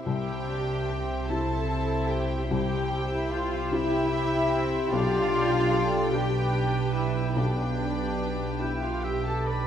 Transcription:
Already playing: harp G3 C4 G4
0.05 double bass section C2, felt piano C2, harp C3, viola section E4 G4, cello section G4, violin section C5 E5 G5
0.46 harp C4, viola section D4
0.88 viola section C4, harp G4
1.28 felt piano C4 E4 G4, french horn section C4, viola section E4, cello section A4, harp C5, violin section E5 A5
2.10 harp C4, cello section G4, violin section G5
2.51 felt piano C2, harp C3, viola section E4 G4, french horn section G4, cello section G4, violin section G5
2.91 harp G3
3.11 cello section E4, violin section E5
3.31 cello section F4, harp G4, violin section F5
3.71 felt piano C4 E4 G4, cello section E4, viola section G4, harp C5, violin section E5 G5
4.12 harp E4, viola section G4
4.52 harp C4, viola section C4
4.91 double bass section B1, felt piano B1, harp B2, viola section D4 G4, cello section F4, violin section D5 F5 G5
5.31 harp D4, viola section G4
5.72 harp G4, viola section A4
6.12 felt piano D4 G4, viola section D4 G4, cello section G4, violin section B4 G5, harp D5
6.53 harp D4
6.94 cello section E4, violin section E5
7.35 felt piano B1, harp B2, french horn section B3, cello section D4, viola section G4, violin section B4 D5 G5
7.78 harp D4
8.19 harp G4
8.61 felt piano D4 G4, cello section E4, harp D5, violin section E5, oboe G5
8.84 cello section F4, violin section F5
9.04 harp D4, cello section G4, oboe E5, violin section G5
9.26 cello section A4, violin section A5
9.47 cello section B4, oboe D5, violin section B5

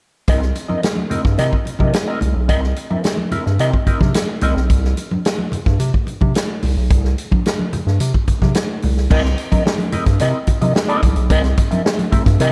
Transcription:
0.28 analog synth bass C2, clean electric guitar C4 E4 A#4 D#5, kick, closed hi-hat, muted conga
0.42 muted clean electric guitar stroke, snare
0.55 muted clean electric guitar stroke, closed hi-hat, muted conga
0.68 analog synth bass G2, clean electric guitar C4 E4 A#4 D#5, high conga
0.82 muted clean electric guitar stroke, snare, closed hi-hat, muted conga
0.97 high conga
1.10 analog synth bass G2, clean electric guitar C4 E4 A#4 D#5, closed hi-hat, low conga
1.24 analog synth bass G2, muted clean electric guitar stroke, kick, snare
1.38 analog synth bass C3, clean electric guitar C4 E4 A#4 D#5, closed hi-hat, muted conga
1.53 kick
1.65 analog synth bass C3, muted clean electric guitar stroke, closed hi-hat, muted conga
1.79 analog synth bass C3, clean electric guitar C4 E4 A#4 D#5, kick, high conga
1.93 snare, closed hi-hat, muted conga
2.08 clean electric guitar C4 E4 A#4 D#5
2.21 analog synth bass C2, muted clean electric guitar stroke, closed hi-hat, muted conga, low conga
2.34 analog synth bass B1, muted clean electric guitar stroke
2.48 analog synth bass C2, clean electric guitar C4 E4 A#4 D#5, kick, closed hi-hat, muted conga
2.63 muted clean electric guitar stroke, snare
2.76 muted clean electric guitar stroke, closed hi-hat
2.90 analog synth bass G2, clean electric guitar C4 E4 A#4 E5, high conga
3.04 muted clean electric guitar stroke, snare, closed hi-hat, muted conga
3.17 high conga
3.31 analog synth bass G2, clean electric guitar C4 E4 A#4 E5, closed hi-hat, muted conga, low conga
3.46 analog synth bass G2, muted clean electric guitar stroke, snare
3.59 analog synth bass C3, clean electric guitar C4 E4 A#4 D#5, closed hi-hat
3.73 muted clean electric guitar stroke, kick
3.87 analog synth bass C3, clean electric guitar C4 E4 A#4 D#5, kick, closed hi-hat
4.00 analog synth bass C3, muted clean electric guitar stroke, kick, snare, high conga
4.14 muted clean electric guitar stroke, snare, closed hi-hat
4.29 muted clean electric guitar stroke
4.41 analog synth bass C2, clean electric guitar C4 E4 A#4 D#5, closed hi-hat, muted conga, low conga
4.57 analog synth bass B1, muted clean electric guitar stroke, snare
4.70 analog synth bass C2, kick, closed hi-hat
4.85 snare
4.97 closed hi-hat, muted conga
5.11 analog synth bass G2, high conga
5.25 snare, closed hi-hat
5.38 high conga
5.52 analog synth bass G2, closed hi-hat, muted conga, low conga
5.66 analog synth bass G2, kick, snare
5.79 analog synth bass C3, closed hi-hat, muted conga
5.94 kick
6.07 analog synth bass C3, closed hi-hat, muted conga
6.21 analog synth bass C3, kick, high conga
6.34 snare, closed hi-hat, muted conga
6.62 analog synth bass C2, open hi-hat, muted conga, low conga
6.77 analog synth bass B1
6.90 analog synth bass C2, kick, closed hi-hat, muted conga
7.05 snare
7.18 closed hi-hat
7.31 analog synth bass G2, kick, high conga
7.46 snare, closed hi-hat, muted conga
7.59 high conga
7.73 analog synth bass G2, closed hi-hat, low conga
7.87 analog synth bass G2, snare
8.00 analog synth bass C3, closed hi-hat, muted conga
8.14 kick
8.28 analog synth bass C3, kick, closed hi-hat, muted conga
8.42 analog synth bass C3, kick, snare, high conga
8.55 snare, closed hi-hat, muted conga
8.82 analog synth bass C2, open hi-hat, low conga
8.97 snare
9.10 analog synth bass C2, clean electric guitar C4 E4 A#4 D#5, kick, crash, muted conga, low conga
9.24 muted clean electric guitar stroke, snare
9.37 muted clean electric guitar stroke, closed hi-hat
9.52 analog synth bass G2, clean electric guitar C4 E4 A#4 D#5, kick, closed hi-hat, high conga
9.66 snare, muted conga
9.79 closed hi-hat, high conga
9.92 analog synth bass G2, clean electric guitar C4 E4 A#4 D#5, closed hi-hat, low conga
10.06 analog synth bass G2, muted clean electric guitar stroke, kick, snare, closed hi-hat
10.19 analog synth bass C3, clean electric guitar C4 E4 A#4 D#5, closed hi-hat, muted conga
10.47 analog synth bass C3, muted clean electric guitar stroke, kick, closed hi-hat, muted conga
10.61 analog synth bass C3, clean electric guitar C4 E4 A#4 D#5, closed hi-hat, high conga
10.75 muted clean electric guitar stroke, snare, muted conga
10.88 clean electric guitar C4 E4 A#4 D#5, closed hi-hat
11.03 analog synth bass C2, muted clean electric guitar stroke, kick, closed hi-hat, high conga, low conga
11.16 analog synth bass B1, muted clean electric guitar stroke, closed hi-hat
11.30 analog synth bass C2, clean electric guitar C4 E4 A#4 D#5, kick, closed hi-hat, low conga
11.44 muted clean electric guitar stroke, snare, closed hi-hat
11.57 muted clean electric guitar stroke, kick, closed hi-hat, muted conga
11.71 analog synth bass G2, clean electric guitar C4 E4 A#4 E5, closed hi-hat, high conga
11.84 muted clean electric guitar stroke, snare, muted conga
11.99 closed hi-hat, high conga
12.12 analog synth bass G2, clean electric guitar C4 E4 A#4 E5, kick, closed hi-hat, low conga
12.25 analog synth bass G2, muted clean electric guitar stroke, kick, snare, closed hi-hat
12.40 analog synth bass C3, clean electric guitar C4 E4 A#4 D#5, closed hi-hat, muted conga

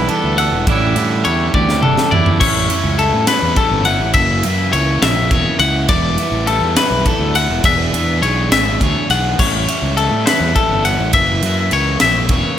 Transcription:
Already playing: clean electric guitar E2 E3 G3 E4
0.09 overdriven electric guitar E3 G3 B3 E4, clean electric guitar D4 A4, ride
0.24 fingered electric bass D2
0.38 overdriven electric guitar E3 G3 B3 E4, clean electric guitar A4 F#5, ride
0.52 fingered electric bass E1
0.67 fingered electric bass A1, clean electric guitar A2 D3 G3 D4 E5, overdriven electric guitar E3 G3 C#4 E4, kick, ride
0.71 clean electric guitar E4
0.96 fingered electric bass A2, clean electric guitar D3, overdriven electric guitar E3 G3 C#4 E4, ride
1.25 fingered electric bass E2, overdriven electric guitar E3 G3 C#4 E4, clean electric guitar G3 C#5, ride
1.54 fingered electric bass D2, overdriven electric guitar E3 G3 C#4 E4, clean electric guitar G4 D5, kick, high tom
1.69 snare
1.82 fingered electric bass G1, overdriven electric guitar E3 G3 C#4 E4, clean electric guitar D4 A4, mid tom
1.98 snare
2.11 fingered electric bass E2, overdriven electric guitar E3 G3 C#4 E4, clean electric guitar E4 D5, floor tom
2.26 floor tom
2.40 fingered electric bass A1, overdriven electric guitar E3 G3 C#4 E4, clean electric guitar C#5, kick, crash
2.70 overdriven electric guitar E3 G3 C#4 E4, ride
2.84 fingered electric bass C#2
2.98 overdriven electric guitar E3 G3 C#4 E4, clean electric guitar A4, ride
3.13 fingered electric bass A2
3.27 overdriven electric guitar E3 G3 C#4 E4, clean electric guitar B4, snare, ride
3.42 fingered electric bass E2
3.56 overdriven electric guitar E3 G3 C#4 E4, clean electric guitar A4, kick, ride
3.71 fingered electric bass G1
3.85 overdriven electric guitar E3 G3 C#4 E4, clean electric guitar F#5, ride
4.00 fingered electric bass A1
4.14 fingered electric bass F#1, overdriven electric guitar C#3 E3 A#3 E4, clean electric guitar E5, kick, ride
4.43 fingered electric bass F#2, overdriven electric guitar C#3 E3 A#3 E4, ride
4.73 fingered electric bass C#2, overdriven electric guitar C#3 E3 A#3 E4, clean electric guitar C#5, ride
5.02 fingered electric bass A#1, overdriven electric guitar C#3 E3 A#3 E4, clean electric guitar E5, snare, ride
5.30 fingered electric bass E1, overdriven electric guitar C#3 E3 A#3 E4, clean electric guitar C#5, kick, ride
5.59 fingered electric bass C#2, overdriven electric guitar C#3 E3 A#3 E4, clean electric guitar F#5, ride
5.88 fingered electric bass E1, overdriven electric guitar E3 G3 B3 E4, clean electric guitar D5, kick, ride
6.18 overdriven electric guitar E3 G3 B3 E4, ride
6.32 fingered electric bass A1
6.47 overdriven electric guitar E3 G3 B3 E4, clean electric guitar A4, ride
6.61 fingered electric bass E2
6.76 overdriven electric guitar E3 G3 B3 E4, clean electric guitar B4, snare, ride
6.90 fingered electric bass B1
7.06 overdriven electric guitar E3 G3 B3 E4, clean electric guitar A4, kick, ride
7.19 fingered electric bass D2
7.35 overdriven electric guitar E3 G3 B3 E4, clean electric guitar F#5, ride
7.50 fingered electric bass E1
7.64 fingered electric bass E1, overdriven electric guitar E3 B3 D4 G#4, clean electric guitar E5, kick, ride
7.93 fingered electric bass E2, overdriven electric guitar E3 B3 D4 G#4, ride
8.22 fingered electric bass B1, overdriven electric guitar E3 B3 D4 G#4, clean electric guitar C#5, ride
8.50 fingered electric bass G#1, overdriven electric guitar E3 B3 D4 G#4, clean electric guitar E5, snare, ride
8.80 fingered electric bass D2, overdriven electric guitar E3 B3 D4 G#4, clean electric guitar C#5, kick, ride
9.10 fingered electric bass B1, overdriven electric guitar E3 B3 D4 G#4, clean electric guitar F#5, ride
9.39 fingered electric bass A1, overdriven electric guitar E3 G3 C#4 E4, clean electric guitar C#5, kick, crash
9.68 overdriven electric guitar E3 G3 C#4 E4, ride
9.82 fingered electric bass C#2
9.97 overdriven electric guitar E3 G3 C#4 E4, clean electric guitar A4, ride
10.11 fingered electric bass A2
10.26 overdriven electric guitar E3 G3 C#4 E4, clean electric guitar B4, snare, ride
10.40 fingered electric bass E2
10.55 overdriven electric guitar E3 G3 C#4 E4, clean electric guitar A4, kick, ride
10.69 fingered electric bass G1
10.85 overdriven electric guitar E3 G3 C#4 E4, clean electric guitar F#5, ride
10.99 fingered electric bass A1
11.13 fingered electric bass F#1, overdriven electric guitar C#3 E3 A#3 E4, clean electric guitar E5, kick, ride
11.42 fingered electric bass F#2, overdriven electric guitar C#3 E3 A#3 E4, ride
11.71 fingered electric bass C#2, overdriven electric guitar C#3 E3 A#3 E4, clean electric guitar C#5, ride
12.00 fingered electric bass A#1, overdriven electric guitar C#3 E3 A#3 E4, clean electric guitar E5, snare, ride
12.29 fingered electric bass E1, overdriven electric guitar C#3 E3 A#3 E4, clean electric guitar C#5, kick, ride

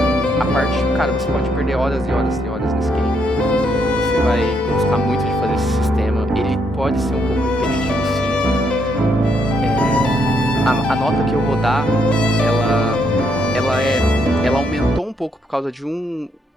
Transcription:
Already playing: double bass C2, grand piano C3 E3 B3 C4, violin D5
0.00 grand piano C2 G4
0.24 double bass A#1, violin C5
0.31 grand piano A1
0.36 grand piano A#1
0.43 grand piano B1 F3
0.49 grand piano C2 C3 G#3 C4 G4, double bass C2, violin D5
0.76 violin C5
1.27 grand piano C2 C3 F3 G#3 C4 G4, double bass C2
2.07 double bass C2, grand piano C2 C3 F3 G#3 C4 G4
2.59 double bass D2, grand piano D2 D3 A3 C4 F4
2.88 violin G4
3.14 violin A4
3.36 double bass A1, grand piano A1 A2 D3 A3 C4 F4, violin C5
3.65 violin B4
4.17 grand piano D2 D3 A3 C4 F4, double bass D2
4.42 violin A4
4.67 double bass G1, grand piano G1 G2 D3 G3 B3, violin B4
4.71 grand piano G4
4.96 violin G4
5.48 double bass D2, grand piano D2 D3 G3 B3 G4
6.29 grand piano G1 G2 D3 G3 B3 G4, double bass G1
6.83 grand piano C2 C3 G3 B3 E4, double bass C2
7.11 violin A4
7.37 violin B4
7.63 double bass G1, grand piano G1 G2 C3 G3 B3 E4, violin E5
7.90 violin D5
8.44 double bass C2, grand piano C2 C3 G3 B3 E4
8.71 violin C5
8.95 double bass A1, grand piano A1 A2 C#3 G3 A3
8.99 grand piano E4
9.24 violin E5
9.51 violin G5
9.76 double bass E1, grand piano E1 E2 C#3 G3 A3 E4, violin B5
10.05 violin A5
10.54 double bass A1, grand piano A1 A2 C#3 G3 A3 E4
10.84 violin G5
11.07 double bass A1, grand piano A1 A2 D3 A3 C4
11.12 grand piano F4
11.34 violin B4
11.86 double bass A1, grand piano A1 A2 D3 A3 C4 F4, violin C5
12.12 violin E5
12.40 violin D5
12.65 grand piano A1 A2 D3 A3 C4 F4, double bass A1
12.92 double bass F1, violin C5
12.99 grand piano E2
13.05 grand piano F2
13.12 grand piano F#2
13.17 double bass G1, grand piano G1 G2 D3 G3 B3 F4, violin D5
13.72 violin E5
13.97 double bass D2, grand piano D2 D3 G3 B3 F4
14.25 double bass E2, grand piano E2 D3 E3 G#3 B3 E4, violin D5
14.78 double bass B1, grand piano B1 B2 D3 G#3 B3 E4

